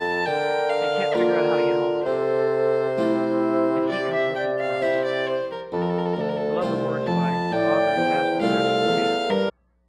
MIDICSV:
0, 0, Header, 1, 5, 480
1, 0, Start_track
1, 0, Key_signature, -1, "major"
1, 0, Tempo, 894188
1, 1103, Time_signature, 4, 2, 24, 8
1, 1103, Tempo, 913242
1, 3503, Tempo, 891530
1, 5054, End_track
2, 0, Start_track
2, 0, Title_t, "Violin"
2, 0, Program_c, 0, 40
2, 0, Note_on_c, 0, 81, 75
2, 138, Note_on_c, 0, 79, 80
2, 146, Note_off_c, 0, 81, 0
2, 374, Note_on_c, 0, 77, 74
2, 382, Note_off_c, 0, 79, 0
2, 612, Note_on_c, 0, 70, 75
2, 620, Note_off_c, 0, 77, 0
2, 1097, Note_off_c, 0, 70, 0
2, 1101, Note_on_c, 0, 72, 71
2, 2053, Note_off_c, 0, 72, 0
2, 2070, Note_on_c, 0, 74, 66
2, 2190, Note_off_c, 0, 74, 0
2, 2196, Note_on_c, 0, 76, 59
2, 2309, Note_off_c, 0, 76, 0
2, 2312, Note_on_c, 0, 79, 62
2, 2354, Note_off_c, 0, 79, 0
2, 2437, Note_on_c, 0, 77, 63
2, 2559, Note_on_c, 0, 76, 72
2, 2567, Note_off_c, 0, 77, 0
2, 2672, Note_off_c, 0, 76, 0
2, 2675, Note_on_c, 0, 74, 64
2, 2796, Note_on_c, 0, 72, 57
2, 2804, Note_off_c, 0, 74, 0
2, 2913, Note_off_c, 0, 72, 0
2, 2923, Note_on_c, 0, 70, 55
2, 2965, Note_off_c, 0, 70, 0
2, 3036, Note_on_c, 0, 69, 50
2, 3080, Note_on_c, 0, 70, 51
2, 3088, Note_off_c, 0, 69, 0
2, 3123, Note_on_c, 0, 69, 54
2, 3131, Note_off_c, 0, 70, 0
2, 3166, Note_on_c, 0, 70, 53
2, 3174, Note_off_c, 0, 69, 0
2, 3206, Note_on_c, 0, 69, 53
2, 3214, Note_off_c, 0, 70, 0
2, 3245, Note_on_c, 0, 70, 60
2, 3253, Note_off_c, 0, 69, 0
2, 3285, Note_on_c, 0, 69, 58
2, 3292, Note_off_c, 0, 70, 0
2, 3328, Note_on_c, 0, 70, 58
2, 3336, Note_off_c, 0, 69, 0
2, 3369, Note_on_c, 0, 69, 65
2, 3377, Note_off_c, 0, 70, 0
2, 3496, Note_off_c, 0, 69, 0
2, 3499, Note_on_c, 0, 72, 68
2, 3741, Note_on_c, 0, 81, 65
2, 3749, Note_off_c, 0, 72, 0
2, 3989, Note_on_c, 0, 79, 78
2, 3997, Note_off_c, 0, 81, 0
2, 4466, Note_off_c, 0, 79, 0
2, 4469, Note_on_c, 0, 77, 85
2, 4945, Note_on_c, 0, 70, 85
2, 4953, Note_off_c, 0, 77, 0
2, 5054, Note_off_c, 0, 70, 0
2, 5054, End_track
3, 0, Start_track
3, 0, Title_t, "Flute"
3, 0, Program_c, 1, 73
3, 139, Note_on_c, 1, 70, 72
3, 618, Note_on_c, 1, 65, 57
3, 626, Note_off_c, 1, 70, 0
3, 1102, Note_off_c, 1, 65, 0
3, 1105, Note_on_c, 1, 69, 59
3, 1530, Note_off_c, 1, 69, 0
3, 1588, Note_on_c, 1, 64, 54
3, 2076, Note_on_c, 1, 67, 60
3, 2084, Note_off_c, 1, 64, 0
3, 2314, Note_off_c, 1, 67, 0
3, 2319, Note_on_c, 1, 74, 62
3, 2554, Note_on_c, 1, 72, 50
3, 2562, Note_off_c, 1, 74, 0
3, 3030, Note_off_c, 1, 72, 0
3, 3990, Note_on_c, 1, 74, 69
3, 4235, Note_on_c, 1, 72, 51
3, 4243, Note_off_c, 1, 74, 0
3, 4468, Note_on_c, 1, 69, 65
3, 4476, Note_off_c, 1, 72, 0
3, 4944, Note_off_c, 1, 69, 0
3, 4947, Note_on_c, 1, 70, 68
3, 5054, Note_off_c, 1, 70, 0
3, 5054, End_track
4, 0, Start_track
4, 0, Title_t, "Harpsichord"
4, 0, Program_c, 2, 6
4, 0, Note_on_c, 2, 41, 49
4, 117, Note_off_c, 2, 41, 0
4, 145, Note_on_c, 2, 50, 50
4, 616, Note_on_c, 2, 58, 34
4, 617, Note_on_c, 2, 65, 37
4, 966, Note_off_c, 2, 58, 0
4, 968, Note_off_c, 2, 65, 0
4, 1084, Note_off_c, 2, 50, 0
4, 1108, Note_on_c, 2, 48, 41
4, 1588, Note_on_c, 2, 57, 33
4, 1590, Note_on_c, 2, 60, 36
4, 1590, Note_on_c, 2, 65, 38
4, 1938, Note_off_c, 2, 57, 0
4, 1939, Note_off_c, 2, 60, 0
4, 1940, Note_off_c, 2, 65, 0
4, 2555, Note_on_c, 2, 60, 33
4, 2559, Note_on_c, 2, 64, 33
4, 2840, Note_off_c, 2, 48, 0
4, 2898, Note_off_c, 2, 60, 0
4, 2900, Note_off_c, 2, 64, 0
4, 3030, Note_on_c, 2, 41, 39
4, 3247, Note_off_c, 2, 41, 0
4, 3265, Note_on_c, 2, 38, 41
4, 3482, Note_off_c, 2, 38, 0
4, 3500, Note_on_c, 2, 57, 34
4, 3501, Note_on_c, 2, 36, 42
4, 3503, Note_on_c, 2, 60, 36
4, 3503, Note_on_c, 2, 65, 38
4, 3722, Note_off_c, 2, 36, 0
4, 3741, Note_on_c, 2, 41, 45
4, 3848, Note_off_c, 2, 57, 0
4, 3850, Note_off_c, 2, 60, 0
4, 3850, Note_off_c, 2, 65, 0
4, 3962, Note_off_c, 2, 41, 0
4, 3983, Note_on_c, 2, 45, 42
4, 4203, Note_off_c, 2, 45, 0
4, 4223, Note_on_c, 2, 40, 42
4, 4444, Note_off_c, 2, 40, 0
4, 4463, Note_on_c, 2, 36, 40
4, 4464, Note_on_c, 2, 57, 34
4, 4468, Note_on_c, 2, 60, 33
4, 4468, Note_on_c, 2, 65, 39
4, 4684, Note_off_c, 2, 36, 0
4, 4707, Note_on_c, 2, 40, 46
4, 4810, Note_off_c, 2, 57, 0
4, 4813, Note_off_c, 2, 60, 0
4, 4813, Note_off_c, 2, 65, 0
4, 4925, Note_off_c, 2, 40, 0
4, 4941, Note_on_c, 2, 43, 41
4, 5054, Note_off_c, 2, 43, 0
4, 5054, End_track
5, 0, Start_track
5, 0, Title_t, "Bassoon"
5, 0, Program_c, 3, 70
5, 0, Note_on_c, 3, 41, 63
5, 120, Note_off_c, 3, 41, 0
5, 145, Note_on_c, 3, 50, 63
5, 1086, Note_off_c, 3, 50, 0
5, 1104, Note_on_c, 3, 48, 55
5, 2838, Note_off_c, 3, 48, 0
5, 3031, Note_on_c, 3, 41, 55
5, 3251, Note_off_c, 3, 41, 0
5, 3266, Note_on_c, 3, 38, 54
5, 3499, Note_off_c, 3, 38, 0
5, 3505, Note_on_c, 3, 36, 50
5, 3747, Note_on_c, 3, 41, 46
5, 3755, Note_off_c, 3, 36, 0
5, 3985, Note_off_c, 3, 41, 0
5, 3988, Note_on_c, 3, 45, 55
5, 4223, Note_off_c, 3, 45, 0
5, 4229, Note_on_c, 3, 40, 49
5, 4463, Note_off_c, 3, 40, 0
5, 4469, Note_on_c, 3, 36, 59
5, 4711, Note_on_c, 3, 40, 52
5, 4719, Note_off_c, 3, 36, 0
5, 4946, Note_off_c, 3, 40, 0
5, 4950, Note_on_c, 3, 43, 62
5, 5054, Note_off_c, 3, 43, 0
5, 5054, End_track
0, 0, End_of_file